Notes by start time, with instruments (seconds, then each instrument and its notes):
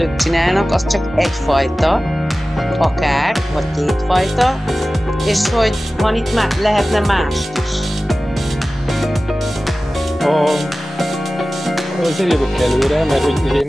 Already playing: analog synth bass C#2, grand piano D#3 A#3 C#4 F4
0.20 kick, clap
0.46 analog synth bass G#1, grand piano D#3 A#3 C#4 F4, muted clean electric guitar stroke
0.60 clean electric guitar D#4 F4 A#4
0.73 kick
0.86 clean electric guitar D#4 F4 A#4
1.13 analog synth bass G#1
1.25 clean electric guitar D#4 F4 A#4, kick, clap
1.40 analog synth bass C#2
1.51 analog synth bass D#2, clean electric guitar F4 F#4 C#5
1.78 analog synth bass D#2, grand piano D#3 F#3 C#4 F5, kick
2.04 analog synth bass D#2, muted clean electric guitar stroke
2.31 kick, clap
2.57 analog synth bass A#1, grand piano D#3 F#3 C#4 F5, muted clean electric guitar stroke
2.70 clean electric guitar F4 F#4 C#5
2.84 kick
2.97 clean electric guitar F4 F#4 C#5
3.36 clean electric guitar F4 F#4 C#5, kick, clap
3.50 analog synth bass D#2
3.88 analog synth bass G#1, grand piano D#3 G#3 C4 F#4, clean electric guitar F#4 G#4 C5, kick, closed hi-hat
4.15 analog synth bass G#1, muted clean electric guitar stroke, kick, open hi-hat
4.29 closed hi-hat
4.42 kick, clap, closed hi-hat
4.67 analog synth bass D#2, grand piano D#3 G#3 C4 F#4, muted clean electric guitar stroke, open hi-hat
4.81 clean electric guitar F#4 G#4 C5, closed hi-hat
4.95 kick, closed hi-hat
5.07 clean electric guitar F#4 G#4 C5
5.20 open hi-hat
5.34 analog synth bass G#2, closed hi-hat
5.46 clean electric guitar F#4 G#4 C5, kick, clap, closed hi-hat
5.61 analog synth bass G#1
5.73 analog synth bass D#1, open hi-hat
5.86 closed hi-hat
5.99 analog synth bass G#1, grand piano D#3 G#3 C4 F#4, clean electric guitar F#4 G#4 C5, kick, closed hi-hat
6.25 analog synth bass G#1, muted clean electric guitar stroke, open hi-hat
6.40 closed hi-hat
6.52 kick, clap, closed hi-hat
6.78 analog synth bass D#2, grand piano D#3 G#3 C4 F#4, muted clean electric guitar stroke, open hi-hat
6.92 clean electric guitar F#4 G#4 C5, closed hi-hat
7.05 kick, closed hi-hat
7.18 clean electric guitar F#4 G#4 C5
7.31 open hi-hat
7.44 closed hi-hat
7.57 clean electric guitar F#4 G#4 C5, kick, clap, closed hi-hat
7.71 analog synth bass G#1
7.83 open hi-hat
7.97 closed hi-hat
8.09 analog synth bass C#2, grand piano D#3 A#3 C#4 F4, clean electric guitar F4 A#4 D#5, kick, closed hi-hat
8.36 analog synth bass C#2, muted clean electric guitar stroke, kick, open hi-hat
8.50 closed hi-hat
8.62 kick, clap, closed hi-hat
8.88 analog synth bass G#1, grand piano D#3 A#3 C#4 F4, muted clean electric guitar stroke, open hi-hat
9.02 clean electric guitar F4 A#4 D#5, closed hi-hat
9.15 kick, closed hi-hat
9.28 clean electric guitar F4 A#4 D#5
9.41 open hi-hat
9.55 analog synth bass G#1, closed hi-hat
9.67 clean electric guitar F4 A#4 D#5, kick, clap, closed hi-hat
9.82 analog synth bass C#2
9.94 analog synth bass D#2, clean electric guitar F4 F#4 C#5, open hi-hat
10.08 closed hi-hat
10.20 grand piano D#3 F#3 C#4 F5, closed hi-hat
10.46 muted clean electric guitar stroke, open hi-hat
10.60 closed hi-hat
10.73 clap, closed hi-hat
10.99 grand piano D#3 F#3 C#4 F5, muted clean electric guitar stroke, open hi-hat
11.12 clean electric guitar F4 F#4 C#5, closed hi-hat
11.26 closed hi-hat
11.39 clean electric guitar F4 F#4 C#5
11.52 open hi-hat
11.65 grand piano D#3 F#3 C#4 F5, closed hi-hat
11.78 clean electric guitar F4 F#4 C#5, clap, closed hi-hat
12.05 open hi-hat
12.18 closed hi-hat
12.30 analog synth bass G#1, grand piano D#3 G#3 C4 F#4, clean electric guitar F#4 G#4 C5, string section A#4 A#5, kick, closed hi-hat, crash
12.57 analog synth bass G#1, muted clean electric guitar stroke, kick, open hi-hat
12.71 closed hi-hat
12.83 kick, clap, closed hi-hat
13.09 analog synth bass D#2, grand piano D#3 G#3 C4 F#4, muted clean electric guitar stroke, open hi-hat
13.23 clean electric guitar F#4 G#4 C5, closed hi-hat
13.37 kick, closed hi-hat
13.49 clean electric guitar F#4 G#4 C5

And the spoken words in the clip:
ők csinálnak, az csak egyfajta, akár, vagy kétfajta, és hogy van itt má- lehetne mást is. A, azért jövök előre, mert hogy ugye én